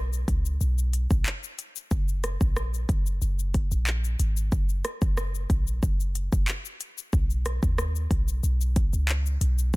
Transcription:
Already playing: B1
0.13 shaker
0.28 C#2, kick, closed hi-hat, shaker
0.46 shaker
0.61 B1, shaker
0.78 shaker
0.93 closed hi-hat, shaker
1.11 A#1, kick, shaker
1.26 clap, shaker
1.43 shaker
1.59 closed hi-hat, shaker
1.76 shaker
1.91 F#1, kick, shaker
2.08 shaker
2.24 cross-stick, closed hi-hat, shaker
2.41 A#1, kick, shaker
2.56 cross-stick, shaker
2.74 shaker
2.89 F#1, kick, closed hi-hat, shaker
3.06 shaker
3.22 F#1, shaker
3.39 shaker
3.54 kick, closed hi-hat, shaker
3.72 A#1, shaker
3.87 clap, shaker
4.04 shaker
4.19 G#1, closed hi-hat, shaker
4.37 shaker
4.52 F#1, kick, shaker
4.69 shaker
4.85 cross-stick, closed hi-hat, shaker
5.02 F#1, kick, shaker
5.17 cross-stick, shaker
5.35 shaker
5.50 A#1, kick, closed hi-hat, shaker
5.67 shaker
5.83 F#1, kick, shaker
6.00 shaker
6.15 closed hi-hat, shaker
6.32 F1, kick, shaker
6.48 clap, shaker
6.65 shaker
6.81 closed hi-hat, shaker
6.98 shaker
7.13 B1, kick, shaker
7.30 shaker
7.46 cross-stick, closed hi-hat, shaker
7.63 D#2, kick, shaker
7.78 cross-stick, shaker
7.96 shaker
8.11 B1, kick, closed hi-hat, shaker
8.28 shaker
8.43 B1, shaker
8.61 shaker
8.76 kick, closed hi-hat, shaker
8.93 C#2, shaker
9.08 clap, shaker
9.26 shaker
9.41 B1, closed hi-hat, shaker
9.59 shaker

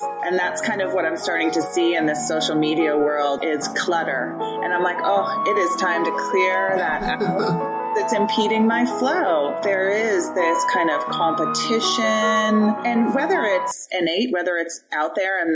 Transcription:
Already playing: A#1 F2 C#4 F4 G#4 A#4 G#5
0.03 C#5
0.23 F5
0.42 F#1 F#2 D#5
0.63 C#3
0.83 C#4
1.02 F#4
1.21 G#4 F#5
1.43 A#4
1.61 C#5
1.81 A#4
1.99 D#2
2.19 A#2
2.40 C#4
2.60 F4
2.80 G#4
3.00 A#4
3.21 C#5
3.40 F5
3.62 A1
3.82 E2
4.02 B3
4.21 E4
4.39 A4 A5
4.58 C#5
4.78 B4
4.97 E5 B5
5.16 C#2 C#6
5.36 G#2
5.55 B3
5.75 E4
5.94 G#4 B5
6.14 C#5
6.31 B4
6.51 E5
6.68 A1 F#5
6.87 E2
7.06 B3
7.24 E4
7.42 A4 A5
7.60 C#5
7.79 B4
7.97 E5
8.15 F#1
8.35 C#2
8.53 B3
8.72 E4
8.90 G#4
9.08 C#5
9.26 B4
9.44 E5
9.62 B1
9.82 F#2
9.99 B3
10.18 D#4
10.37 F#4 B5
10.54 C#5
10.72 B4
10.89 D#5 C#6
11.07 D#2 D#6
11.26 A#2
11.45 A#3
11.64 D#4
11.82 F#4 C#6
12.03 C#5
12.22 A#4
12.41 D#5
12.60 B1 G#5
12.77 F#2
12.95 B3
13.14 D#4
13.33 F#4 B5
13.51 C#5

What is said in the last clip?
And that's kind of what I'm starting to see in this social media world is clutter. And I'm like, oh, it is time to clear that out. That's impeding my flow. There is this kind of competition and whether it's innate, whether it's out there and